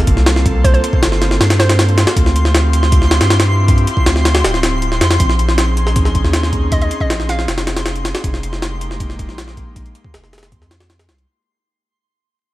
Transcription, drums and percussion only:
0.07 kick, closed hi-hat
0.17 snare
0.26 snare, closed hi-hat
0.36 snare
0.46 kick, closed hi-hat
0.64 kick, closed hi-hat
0.74 closed hi-hat
0.84 closed hi-hat
0.93 kick
1.03 snare, closed hi-hat
1.12 snare
1.22 snare, closed hi-hat
1.31 snare
1.41 snare, closed hi-hat
1.50 snare, closed hi-hat
1.60 snare, closed hi-hat
1.69 snare, closed hi-hat
1.79 snare, closed hi-hat
1.89 closed hi-hat
1.98 snare, closed hi-hat
2.07 snare, closed hi-hat
2.16 kick, closed hi-hat
2.26 snare
2.36 closed hi-hat
2.45 snare
2.54 snare, closed hi-hat
2.73 closed hi-hat
2.83 snare
2.92 kick, closed hi-hat
3.02 snare
3.11 snare, closed hi-hat
3.21 snare, closed hi-hat
3.30 snare, closed hi-hat
3.40 snare, closed hi-hat
3.68 kick, closed hi-hat
3.78 closed hi-hat
3.87 closed hi-hat
3.97 kick
4.06 snare, closed hi-hat
4.16 snare
4.25 snare, closed hi-hat
4.35 snare, closed hi-hat
4.44 snare, closed hi-hat
4.54 snare
4.63 snare, closed hi-hat
4.82 closed hi-hat
4.92 snare
5.01 snare, closed hi-hat
5.11 snare, closed hi-hat
5.20 kick, closed hi-hat
5.29 snare
5.39 closed hi-hat
5.49 snare
5.58 snare, closed hi-hat
5.77 closed hi-hat
5.87 snare
5.96 kick, closed hi-hat
6.05 snare
6.15 kick, closed hi-hat
6.24 snare
6.33 snare, closed hi-hat
6.43 snare
6.53 kick, closed hi-hat
6.72 kick, closed hi-hat
6.82 closed hi-hat
6.91 closed hi-hat
7.01 kick
7.10 snare, closed hi-hat
7.20 snare
7.29 snare, closed hi-hat
7.39 snare
7.48 snare, closed hi-hat
7.58 snare, closed hi-hat
7.67 snare, closed hi-hat
7.76 snare, closed hi-hat
7.86 snare, closed hi-hat
7.96 closed hi-hat
8.05 snare, closed hi-hat
8.15 snare, closed hi-hat
8.24 kick, closed hi-hat
8.34 snare
8.43 closed hi-hat
8.53 snare
8.62 snare, closed hi-hat
8.81 closed hi-hat
8.91 snare
9.00 kick, closed hi-hat
9.10 snare
9.19 kick, closed hi-hat
9.29 snare
9.38 snare, closed hi-hat
9.48 snare
9.57 kick, closed hi-hat
9.76 kick, closed hi-hat
9.86 closed hi-hat
9.95 closed hi-hat
10.04 kick
10.14 snare, closed hi-hat
10.24 snare
10.33 snare, closed hi-hat
10.38 snare, closed hi-hat
10.43 snare, closed hi-hat
10.52 kick, closed hi-hat
10.62 snare
10.71 snare, closed hi-hat
10.80 snare, closed hi-hat
10.90 snare, closed hi-hat
10.99 snare, closed hi-hat
11.09 snare, closed hi-hat
11.18 closed hi-hat

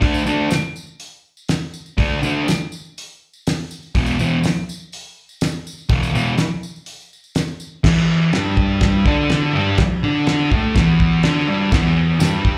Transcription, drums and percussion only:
0.02 kick, open hi-hat
0.14 tambourine
0.27 tambourine
0.51 snare, open hi-hat, tambourine
0.76 tambourine
0.87 tambourine
1.00 open hi-hat, tambourine
1.37 tambourine
1.49 snare, open hi-hat, tambourine
1.74 tambourine
1.86 tambourine
1.98 kick, open hi-hat
2.23 tambourine
2.48 snare, open hi-hat, tambourine
2.72 tambourine
2.85 tambourine
2.98 open hi-hat, tambourine
3.33 tambourine
3.47 snare, open hi-hat, tambourine
3.71 tambourine
3.83 tambourine
3.95 kick, open hi-hat
4.06 tambourine
4.19 tambourine
4.43 snare, open hi-hat, tambourine
4.69 tambourine
4.81 tambourine
4.92 open hi-hat, tambourine
5.29 tambourine
5.41 snare, open hi-hat, tambourine
5.67 tambourine
5.78 tambourine
5.89 kick, open hi-hat, tambourine
6.03 tambourine
6.15 tambourine
6.27 tambourine
6.38 snare, open hi-hat, tambourine
6.63 tambourine
6.76 tambourine
6.86 open hi-hat, tambourine
7.00 tambourine
7.13 tambourine
7.24 tambourine
7.35 snare, open hi-hat, tambourine
7.48 tambourine
7.60 tambourine
7.84 kick, snare, crash
8.33 snare, crash
8.57 kick
8.81 kick, snare, crash
9.06 kick
9.29 snare, crash
9.78 kick, snare, crash
10.27 snare, crash
10.52 kick
10.75 kick, snare, crash
11.00 kick
11.23 snare, crash
11.72 kick, snare, crash
12.20 snare, tambourine, crash
12.45 kick

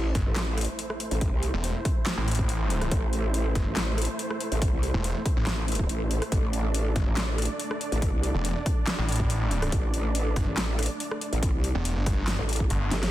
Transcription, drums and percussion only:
0.15 kick, cross-stick, closed hi-hat
0.36 snare, clap, closed hi-hat
0.58 cross-stick, closed hi-hat
0.61 closed hi-hat
0.65 closed hi-hat
0.79 closed hi-hat
0.90 cross-stick
1.00 closed hi-hat
1.11 closed hi-hat
1.21 kick, closed hi-hat
1.43 closed hi-hat
1.64 closed hi-hat
1.85 kick, cross-stick, closed hi-hat
2.06 snare, clap, closed hi-hat
2.28 closed hi-hat
2.31 closed hi-hat
2.35 closed hi-hat
2.39 kick
2.49 closed hi-hat
2.70 closed hi-hat
2.82 cross-stick, closed hi-hat
2.92 kick, closed hi-hat
3.13 closed hi-hat
3.34 closed hi-hat
3.55 kick, cross-stick, closed hi-hat
3.77 snare, clap, closed hi-hat
3.98 cross-stick, closed hi-hat
4.02 closed hi-hat
4.05 closed hi-hat
4.19 closed hi-hat
4.30 cross-stick
4.41 closed hi-hat
4.52 closed hi-hat
4.62 kick, closed hi-hat
4.83 closed hi-hat
5.04 closed hi-hat
5.26 kick, cross-stick, closed hi-hat
5.47 snare, clap, closed hi-hat
5.68 closed hi-hat
5.72 closed hi-hat
5.75 closed hi-hat
5.79 kick
5.89 closed hi-hat
6.11 closed hi-hat
6.22 cross-stick, closed hi-hat
6.32 kick, closed hi-hat
6.53 closed hi-hat
6.74 closed hi-hat
6.96 kick, cross-stick, closed hi-hat
7.17 snare, clap, closed hi-hat
7.38 cross-stick, closed hi-hat
7.42 closed hi-hat
7.45 closed hi-hat
7.60 closed hi-hat
7.71 cross-stick
7.81 closed hi-hat
7.92 closed hi-hat
8.02 kick, closed hi-hat
8.23 closed hi-hat
8.45 closed hi-hat
8.66 kick, cross-stick, closed hi-hat
8.87 snare, clap, closed hi-hat
9.09 closed hi-hat
9.12 closed hi-hat
9.16 closed hi-hat
9.20 kick
9.30 closed hi-hat
9.51 closed hi-hat
9.62 cross-stick, closed hi-hat
9.72 kick, closed hi-hat
9.94 closed hi-hat
10.15 closed hi-hat
10.36 kick, cross-stick, closed hi-hat
10.58 snare, clap, closed hi-hat
10.79 cross-stick, closed hi-hat
10.83 closed hi-hat
10.86 closed hi-hat
11.00 closed hi-hat
11.11 cross-stick
11.21 closed hi-hat
11.33 closed hi-hat
11.43 kick, closed hi-hat
11.64 closed hi-hat
11.85 closed hi-hat
12.06 kick, cross-stick, closed hi-hat
12.28 snare, clap, closed hi-hat
12.49 closed hi-hat
12.53 closed hi-hat
12.56 closed hi-hat
12.60 kick
12.70 closed hi-hat
12.91 snare, closed hi-hat
13.03 snare, closed hi-hat

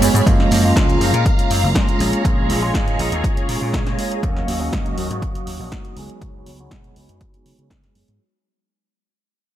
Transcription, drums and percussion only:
0.02 open hi-hat, tambourine, shaker
0.15 closed hi-hat, tambourine, shaker
0.27 kick, closed hi-hat, tambourine
0.40 snare
0.51 open hi-hat, tambourine
0.64 tambourine
0.76 kick, snare, closed hi-hat, tambourine
0.89 closed hi-hat, tambourine
1.01 open hi-hat, tambourine
1.14 closed hi-hat, tambourine
1.26 kick, closed hi-hat, tambourine
1.38 closed hi-hat, tambourine
1.50 open hi-hat, tambourine
1.63 tambourine
1.74 kick, snare, closed hi-hat, tambourine
1.88 closed hi-hat, tambourine
1.99 open hi-hat, tambourine
2.12 closed hi-hat, tambourine
2.24 kick, closed hi-hat, tambourine
2.49 open hi-hat, tambourine
2.62 tambourine
2.74 kick, snare, closed hi-hat, tambourine
2.87 closed hi-hat, tambourine
2.99 open hi-hat, tambourine
3.12 closed hi-hat, tambourine
3.24 kick, closed hi-hat, tambourine
3.37 closed hi-hat, tambourine
3.48 open hi-hat, tambourine
3.74 kick, snare, closed hi-hat
3.87 snare, closed hi-hat
3.98 open hi-hat, tambourine
4.12 closed hi-hat
4.23 kick, closed hi-hat
4.37 snare
4.48 open hi-hat
4.73 kick, snare, closed hi-hat
4.86 closed hi-hat
4.98 open hi-hat
5.11 closed hi-hat
5.22 kick, closed hi-hat
5.35 closed hi-hat
5.47 open hi-hat
5.72 kick, snare, closed hi-hat
5.85 closed hi-hat
5.97 open hi-hat
6.10 closed hi-hat
6.21 kick, closed hi-hat
6.46 open hi-hat
6.59 closed hi-hat
6.71 kick, snare, closed hi-hat
6.84 closed hi-hat
6.96 open hi-hat
7.09 closed hi-hat
7.21 kick, closed hi-hat
7.34 closed hi-hat
7.46 open hi-hat
7.59 closed hi-hat
7.70 kick, snare, closed hi-hat
7.84 snare, closed hi-hat
7.95 open hi-hat
8.08 closed hi-hat

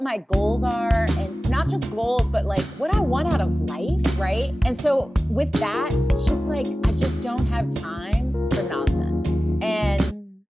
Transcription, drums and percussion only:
0.33 kick, closed hi-hat, muted conga
0.71 closed hi-hat, muted conga
0.91 kick, snare
1.07 snare, closed hi-hat, high conga
1.44 closed hi-hat, low conga
1.82 closed hi-hat, muted conga
2.19 kick, closed hi-hat, muted conga
2.56 snare, closed hi-hat, high conga
2.93 kick, closed hi-hat, high conga
3.31 closed hi-hat, muted conga
3.68 closed hi-hat
4.04 snare, closed hi-hat, high conga
4.41 closed hi-hat
4.62 kick, low conga
4.79 closed hi-hat, muted conga
5.16 kick, closed hi-hat, muted conga
5.53 snare, closed hi-hat, high conga
5.90 closed hi-hat, high conga
6.10 kick
6.27 kick, closed hi-hat, muted conga
6.65 closed hi-hat
6.85 kick, snare
7.01 snare, closed hi-hat, high conga
7.38 closed hi-hat, low conga
7.76 closed hi-hat, muted conga
8.13 kick, closed hi-hat, muted conga
8.51 snare, closed hi-hat, high conga
8.87 kick, closed hi-hat, high conga
9.24 closed hi-hat, muted conga
9.62 closed hi-hat
9.98 snare, closed hi-hat, high conga

